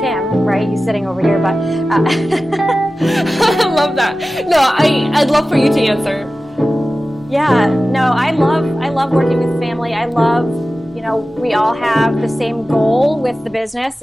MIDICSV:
0, 0, Header, 1, 3, 480
1, 0, Start_track
1, 0, Tempo, 895522
1, 651, Time_signature, 4, 2, 24, 8
1, 7270, End_track
2, 0, Start_track
2, 0, Title_t, "Clean electric guitar"
2, 0, Program_c, 0, 27
2, 0, Note_on_c, 0, 69, 73
2, 157, Note_off_c, 0, 69, 0
2, 664, Note_on_c, 0, 64, 105
2, 1116, Note_off_c, 0, 64, 0
2, 1387, Note_on_c, 0, 67, 94
2, 1521, Note_off_c, 0, 67, 0
2, 1865, Note_on_c, 0, 66, 66
2, 2557, Note_off_c, 0, 66, 0
2, 7270, End_track
3, 0, Start_track
3, 0, Title_t, "Felt piano"
3, 0, Program_c, 1, 0
3, 0, Control_c, 1, 64, 127
3, 0, Note_on_c, 1, 50, 70
3, 0, Note_on_c, 1, 57, 79
3, 0, Note_on_c, 1, 61, 68
3, 0, Note_on_c, 1, 64, 77
3, 0, Note_on_c, 1, 66, 81
3, 165, Note_on_c, 1, 47, 79
3, 168, Note_off_c, 1, 50, 0
3, 169, Note_on_c, 1, 54, 70
3, 170, Note_off_c, 1, 57, 0
3, 172, Note_off_c, 1, 61, 0
3, 174, Note_off_c, 1, 64, 0
3, 174, Note_on_c, 1, 60, 75
3, 177, Note_off_c, 1, 66, 0
3, 179, Note_on_c, 1, 63, 68
3, 180, Control_c, 1, 64, 0
3, 183, Note_on_c, 1, 69, 83
3, 286, Control_c, 1, 64, 127
3, 582, Note_off_c, 1, 47, 0
3, 584, Note_off_c, 1, 54, 0
3, 586, Note_off_c, 1, 60, 0
3, 589, Note_off_c, 1, 63, 0
3, 591, Note_off_c, 1, 69, 0
3, 646, Note_on_c, 1, 52, 77
3, 650, Note_on_c, 1, 59, 71
3, 653, Note_on_c, 1, 62, 70
3, 657, Note_on_c, 1, 66, 69
3, 659, Control_c, 1, 64, 0
3, 660, Note_on_c, 1, 67, 64
3, 664, Note_on_c, 1, 69, 81
3, 746, Control_c, 1, 64, 127
3, 895, Note_off_c, 1, 52, 0
3, 897, Note_off_c, 1, 59, 0
3, 899, Note_off_c, 1, 62, 0
3, 901, Note_off_c, 1, 66, 0
3, 902, Note_off_c, 1, 67, 0
3, 904, Note_off_c, 1, 69, 0
3, 1042, Note_on_c, 1, 52, 82
3, 1045, Note_on_c, 1, 59, 63
3, 1048, Note_on_c, 1, 62, 67
3, 1052, Note_on_c, 1, 66, 65
3, 1056, Note_on_c, 1, 67, 70
3, 1059, Note_on_c, 1, 69, 86
3, 1431, Note_off_c, 1, 52, 0
3, 1433, Note_off_c, 1, 59, 0
3, 1434, Note_off_c, 1, 62, 0
3, 1436, Note_off_c, 1, 66, 0
3, 1438, Note_off_c, 1, 67, 0
3, 1440, Note_off_c, 1, 69, 0
3, 1605, Note_on_c, 1, 52, 71
3, 1608, Note_on_c, 1, 59, 78
3, 1612, Note_on_c, 1, 62, 79
3, 1616, Note_on_c, 1, 66, 72
3, 1619, Note_on_c, 1, 55, 63
3, 1622, Note_on_c, 1, 71, 89
3, 2282, Note_off_c, 1, 52, 0
3, 2284, Note_off_c, 1, 59, 0
3, 2286, Note_off_c, 1, 62, 0
3, 2287, Note_off_c, 1, 66, 0
3, 2289, Note_off_c, 1, 55, 0
3, 2291, Note_off_c, 1, 71, 0
3, 2566, Note_on_c, 1, 50, 85
3, 2570, Note_on_c, 1, 57, 84
3, 2574, Note_on_c, 1, 61, 86
3, 2578, Control_c, 1, 64, 0
3, 2579, Note_on_c, 1, 64, 83
3, 2583, Note_on_c, 1, 66, 103
3, 2659, Control_c, 1, 64, 127
3, 2815, Note_off_c, 1, 50, 0
3, 2817, Note_off_c, 1, 57, 0
3, 2819, Note_off_c, 1, 61, 0
3, 2821, Note_off_c, 1, 64, 0
3, 2824, Note_off_c, 1, 66, 0
3, 2962, Note_on_c, 1, 50, 98
3, 2967, Note_on_c, 1, 57, 87
3, 2971, Note_on_c, 1, 61, 88
3, 2975, Note_on_c, 1, 64, 87
3, 2980, Note_on_c, 1, 67, 74
3, 2998, Note_off_c, 1, 67, 0
3, 3015, Note_on_c, 1, 69, 107
3, 3351, Note_off_c, 1, 50, 0
3, 3354, Note_off_c, 1, 57, 0
3, 3356, Note_off_c, 1, 61, 0
3, 3358, Note_off_c, 1, 64, 0
3, 3378, Note_off_c, 1, 69, 0
3, 3525, Note_on_c, 1, 50, 85
3, 3529, Note_on_c, 1, 57, 70
3, 3534, Note_on_c, 1, 61, 78
3, 3538, Note_on_c, 1, 64, 76
3, 3543, Note_on_c, 1, 69, 86
3, 4006, Note_on_c, 1, 47, 89
3, 4008, Note_off_c, 1, 50, 0
3, 4010, Note_off_c, 1, 57, 0
3, 4010, Note_on_c, 1, 54, 91
3, 4013, Note_off_c, 1, 61, 0
3, 4015, Note_off_c, 1, 64, 0
3, 4015, Note_on_c, 1, 60, 83
3, 4016, Note_off_c, 1, 69, 0
3, 4018, Note_on_c, 1, 63, 94
3, 4019, Control_c, 1, 64, 0
3, 4024, Note_on_c, 1, 69, 102
3, 4102, Control_c, 1, 64, 127
3, 4422, Note_off_c, 1, 47, 0
3, 4424, Note_off_c, 1, 54, 0
3, 4427, Note_off_c, 1, 60, 0
3, 4429, Note_off_c, 1, 63, 0
3, 4431, Note_off_c, 1, 69, 0
3, 4486, Note_on_c, 1, 52, 87
3, 4489, Note_on_c, 1, 59, 84
3, 4493, Note_on_c, 1, 62, 74
3, 4497, Note_on_c, 1, 66, 83
3, 4499, Control_c, 1, 64, 0
3, 4500, Note_on_c, 1, 67, 76
3, 4504, Note_on_c, 1, 69, 105
3, 4608, Control_c, 1, 64, 127
3, 4735, Note_off_c, 1, 52, 0
3, 4737, Note_off_c, 1, 59, 0
3, 4739, Note_off_c, 1, 62, 0
3, 4741, Note_off_c, 1, 66, 0
3, 4742, Note_off_c, 1, 67, 0
3, 4744, Note_off_c, 1, 69, 0
3, 4882, Note_on_c, 1, 52, 96
3, 4886, Note_on_c, 1, 59, 85
3, 4890, Note_on_c, 1, 62, 74
3, 4893, Note_on_c, 1, 66, 86
3, 4897, Note_on_c, 1, 67, 84
3, 4900, Note_on_c, 1, 70, 75
3, 4918, Note_off_c, 1, 70, 0
3, 4935, Note_on_c, 1, 71, 99
3, 5271, Note_off_c, 1, 52, 0
3, 5273, Note_off_c, 1, 59, 0
3, 5275, Note_off_c, 1, 62, 0
3, 5277, Note_off_c, 1, 66, 0
3, 5279, Note_off_c, 1, 67, 0
3, 5298, Note_off_c, 1, 71, 0
3, 5445, Note_on_c, 1, 52, 78
3, 5449, Note_on_c, 1, 59, 76
3, 5453, Note_on_c, 1, 62, 71
3, 5457, Note_on_c, 1, 66, 71
3, 5461, Note_on_c, 1, 67, 68
3, 5464, Note_on_c, 1, 69, 86
3, 5926, Note_off_c, 1, 69, 0
3, 5932, Note_off_c, 1, 62, 0
3, 5934, Note_off_c, 1, 66, 0
3, 5934, Note_on_c, 1, 69, 60
3, 5936, Note_off_c, 1, 67, 0
3, 5938, Note_on_c, 1, 61, 50
3, 6082, Note_off_c, 1, 69, 0
3, 6084, Note_off_c, 1, 61, 0
3, 6092, Note_on_c, 1, 71, 64
3, 6095, Note_on_c, 1, 62, 58
3, 6122, Note_off_c, 1, 52, 0
3, 6124, Note_off_c, 1, 59, 0
3, 6169, Note_off_c, 1, 71, 0
3, 6171, Note_off_c, 1, 62, 0
3, 6174, Note_on_c, 1, 74, 72
3, 6177, Note_on_c, 1, 66, 60
3, 6322, Note_off_c, 1, 74, 0
3, 6324, Note_off_c, 1, 66, 0
3, 6331, Note_on_c, 1, 76, 67
3, 6334, Note_on_c, 1, 67, 53
3, 6404, Note_on_c, 1, 50, 82
3, 6409, Note_on_c, 1, 57, 73
3, 6413, Note_on_c, 1, 61, 62
3, 6417, Control_c, 1, 64, 0
3, 6417, Note_on_c, 1, 64, 64
3, 6421, Note_on_c, 1, 66, 87
3, 6507, Control_c, 1, 64, 127
3, 6558, Note_off_c, 1, 76, 0
3, 6560, Note_off_c, 1, 67, 0
3, 6654, Note_off_c, 1, 50, 0
3, 6656, Note_off_c, 1, 57, 0
3, 6659, Note_off_c, 1, 61, 0
3, 6661, Note_off_c, 1, 64, 0
3, 6663, Note_off_c, 1, 66, 0
3, 6802, Note_on_c, 1, 50, 75
3, 6806, Note_on_c, 1, 57, 65
3, 6810, Note_on_c, 1, 61, 72
3, 6814, Note_on_c, 1, 64, 72
3, 6820, Note_on_c, 1, 66, 81
3, 7191, Note_off_c, 1, 50, 0
3, 7193, Note_off_c, 1, 57, 0
3, 7195, Note_off_c, 1, 61, 0
3, 7198, Note_off_c, 1, 64, 0
3, 7200, Note_off_c, 1, 66, 0
3, 7270, End_track
0, 0, End_of_file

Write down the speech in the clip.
him, right? He's sitting over here, but uh, I love that. No, I I'd love for you to answer. Yeah, no, I love I love working with family. I love you know we all have the same goal with the business,